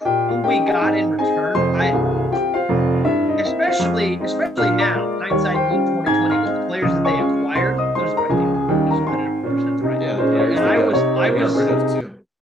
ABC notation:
X:1
M:4/4
L:1/8
Q:"Swing" 1/4=160
K:Ab
V:1 name="Upright piano"
[Gg] [Ff] [Gg] [Aea]2 z [Aea]2 | [cc'] [Afa]3 [Gg] [Fcf]3 | [=E=e] [_E_e] [=E=e] [Fcf]2 z3 | [ff'] [=db=d']3 [_d_d'] [cgc']3 |
[aa'] [fc'f']3 [ee'] [dad']3 | [cc'] [ee'] [cc'] [Bb] [Aa] [Aa] [Gg] [Bb] | [cac']6 [EAc] d | [Ace] c d c B [CEA]3 |]
V:2 name="Upright piano" clef=bass
B,,2 [B,DE]2 [A,,C]2 [CE]2 | [F,,,F,,]2 [C,,,C,,]2 [CF]2 [F,,,F,,]2 | G,,2 [B,C]2 [F,,A,]2 [A,CE]2 | [B,,=D]2 [A,B,F]2 [E,,G,]2 [G,_DF]2 |
[A,,C]2 [A,CE]2 [D,,F,]2 [A,DF]2 | C,,2 [A,EA]2 [D,,F,A,DF]2 [E,,E,G,DE]2 | [A,,C]2 [B,,D]2 [C,E]2 [B,,D]2 | [A,,C]2 [C,E]2 [B,,D]2 [C,E]2 |]